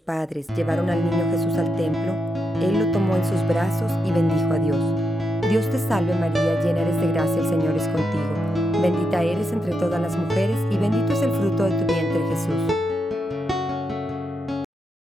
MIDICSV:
0, 0, Header, 1, 2, 480
1, 0, Start_track
1, 0, Key_signature, 3, "major"
1, 0, Tempo, 837989
1, 278, Time_signature, 3, 2, 24, 8
1, 1229, Tempo, 773196
1, 2189, Tempo, 815217
1, 2669, Tempo, 928793
1, 3629, Tempo, 839161
1, 4109, Tempo, 781250
1, 6029, Tempo, 794702
1, 8636, End_track
2, 0, Start_track
2, 0, Title_t, "Nylon-string guitar"
2, 0, Program_c, 0, 24
2, 279, Note_on_c, 0, 45, 55
2, 406, Note_on_c, 0, 61, 38
2, 522, Note_on_c, 0, 52, 41
2, 640, Note_on_c, 0, 64, 43
2, 877, Note_off_c, 0, 61, 0
2, 884, Note_on_c, 0, 61, 41
2, 989, Note_off_c, 0, 52, 0
2, 996, Note_on_c, 0, 52, 38
2, 1103, Note_off_c, 0, 64, 0
2, 1110, Note_on_c, 0, 64, 42
2, 1350, Note_off_c, 0, 61, 0
2, 1357, Note_on_c, 0, 61, 45
2, 1472, Note_off_c, 0, 52, 0
2, 1479, Note_on_c, 0, 52, 46
2, 1593, Note_off_c, 0, 64, 0
2, 1600, Note_on_c, 0, 64, 43
2, 1687, Note_off_c, 0, 45, 0
2, 1716, Note_on_c, 0, 45, 66
2, 1827, Note_off_c, 0, 61, 0
2, 1834, Note_on_c, 0, 61, 46
2, 1949, Note_off_c, 0, 52, 0
2, 1956, Note_on_c, 0, 52, 50
2, 2070, Note_off_c, 0, 64, 0
2, 2077, Note_on_c, 0, 64, 50
2, 2300, Note_off_c, 0, 61, 0
2, 2307, Note_on_c, 0, 61, 47
2, 2416, Note_off_c, 0, 52, 0
2, 2424, Note_on_c, 0, 52, 50
2, 2537, Note_off_c, 0, 64, 0
2, 2544, Note_on_c, 0, 64, 47
2, 2775, Note_off_c, 0, 61, 0
2, 2782, Note_on_c, 0, 61, 47
2, 2901, Note_off_c, 0, 52, 0
2, 2907, Note_on_c, 0, 52, 45
2, 3020, Note_off_c, 0, 64, 0
2, 3026, Note_on_c, 0, 64, 42
2, 3128, Note_off_c, 0, 45, 0
2, 3143, Note_off_c, 0, 64, 0
2, 3145, Note_on_c, 0, 69, 68
2, 3146, Note_off_c, 0, 61, 0
2, 3147, Note_off_c, 0, 52, 0
2, 3147, Note_on_c, 0, 45, 47
2, 3262, Note_on_c, 0, 61, 38
2, 3392, Note_on_c, 0, 52, 39
2, 3504, Note_on_c, 0, 64, 40
2, 3608, Note_off_c, 0, 69, 0
2, 3623, Note_on_c, 0, 74, 71
2, 3737, Note_off_c, 0, 61, 0
2, 3744, Note_on_c, 0, 61, 36
2, 3860, Note_off_c, 0, 52, 0
2, 3866, Note_on_c, 0, 52, 36
2, 3974, Note_off_c, 0, 64, 0
2, 3981, Note_on_c, 0, 64, 40
2, 4085, Note_off_c, 0, 74, 0
2, 4100, Note_on_c, 0, 73, 59
2, 4217, Note_off_c, 0, 61, 0
2, 4224, Note_on_c, 0, 61, 39
2, 4343, Note_off_c, 0, 52, 0
2, 4351, Note_on_c, 0, 52, 38
2, 4458, Note_off_c, 0, 64, 0
2, 4465, Note_on_c, 0, 64, 37
2, 4572, Note_off_c, 0, 45, 0
2, 4572, Note_off_c, 0, 73, 0
2, 4582, Note_on_c, 0, 71, 73
2, 4587, Note_on_c, 0, 44, 56
2, 4590, Note_off_c, 0, 64, 0
2, 4592, Note_off_c, 0, 61, 0
2, 4594, Note_off_c, 0, 52, 0
2, 4701, Note_on_c, 0, 62, 41
2, 4816, Note_on_c, 0, 52, 39
2, 4938, Note_on_c, 0, 64, 43
2, 5045, Note_off_c, 0, 71, 0
2, 5051, Note_on_c, 0, 68, 69
2, 5166, Note_off_c, 0, 62, 0
2, 5174, Note_on_c, 0, 62, 39
2, 5287, Note_off_c, 0, 52, 0
2, 5295, Note_on_c, 0, 52, 37
2, 5414, Note_off_c, 0, 64, 0
2, 5422, Note_on_c, 0, 64, 42
2, 5645, Note_off_c, 0, 62, 0
2, 5652, Note_on_c, 0, 62, 42
2, 5766, Note_off_c, 0, 52, 0
2, 5774, Note_on_c, 0, 52, 44
2, 5898, Note_off_c, 0, 64, 0
2, 5905, Note_on_c, 0, 64, 37
2, 5991, Note_off_c, 0, 68, 0
2, 5997, Note_off_c, 0, 44, 0
2, 6012, Note_on_c, 0, 69, 76
2, 6017, Note_on_c, 0, 45, 55
2, 6019, Note_off_c, 0, 62, 0
2, 6020, Note_off_c, 0, 52, 0
2, 6026, Note_off_c, 0, 64, 0
2, 6147, Note_on_c, 0, 61, 43
2, 6272, Note_on_c, 0, 52, 42
2, 6388, Note_on_c, 0, 64, 45
2, 6478, Note_off_c, 0, 69, 0
2, 6496, Note_on_c, 0, 73, 78
2, 6628, Note_off_c, 0, 61, 0
2, 6635, Note_on_c, 0, 61, 41
2, 6741, Note_off_c, 0, 52, 0
2, 6749, Note_on_c, 0, 52, 46
2, 6853, Note_off_c, 0, 64, 0
2, 6861, Note_on_c, 0, 64, 43
2, 6957, Note_off_c, 0, 73, 0
2, 6971, Note_on_c, 0, 71, 76
2, 7093, Note_off_c, 0, 61, 0
2, 7100, Note_on_c, 0, 61, 44
2, 7213, Note_off_c, 0, 52, 0
2, 7221, Note_on_c, 0, 52, 47
2, 7336, Note_off_c, 0, 64, 0
2, 7343, Note_on_c, 0, 64, 43
2, 7436, Note_off_c, 0, 45, 0
2, 7440, Note_off_c, 0, 71, 0
2, 7456, Note_on_c, 0, 69, 85
2, 7462, Note_on_c, 0, 42, 59
2, 7464, Note_off_c, 0, 52, 0
2, 7464, Note_off_c, 0, 61, 0
2, 7465, Note_off_c, 0, 64, 0
2, 7580, Note_on_c, 0, 61, 42
2, 7708, Note_on_c, 0, 57, 45
2, 7827, Note_on_c, 0, 49, 49
2, 7921, Note_off_c, 0, 69, 0
2, 7941, Note_on_c, 0, 66, 77
2, 8053, Note_off_c, 0, 61, 0
2, 8060, Note_on_c, 0, 61, 47
2, 8176, Note_off_c, 0, 57, 0
2, 8183, Note_on_c, 0, 57, 47
2, 8294, Note_off_c, 0, 49, 0
2, 8301, Note_on_c, 0, 49, 43
2, 8532, Note_off_c, 0, 61, 0
2, 8539, Note_on_c, 0, 61, 50
2, 8636, Note_off_c, 0, 42, 0
2, 8636, Note_off_c, 0, 49, 0
2, 8636, Note_off_c, 0, 57, 0
2, 8636, Note_off_c, 0, 61, 0
2, 8636, Note_off_c, 0, 66, 0
2, 8636, End_track
0, 0, End_of_file